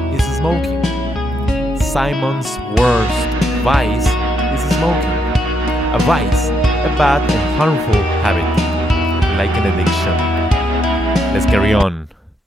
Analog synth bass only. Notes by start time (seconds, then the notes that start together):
Already playing: E2
0.19 C#2
0.68 B1
1.16 C#2
1.48 F#1
2.77 B1
3.26 A#1
3.74 B1
4.06 B1
5.35 B1
5.84 A#1
6.32 B1
6.64 B1
7.93 E2
8.41 D#2
8.90 E2
9.22 E2
10.51 C#2
10.99 B1
11.48 C#2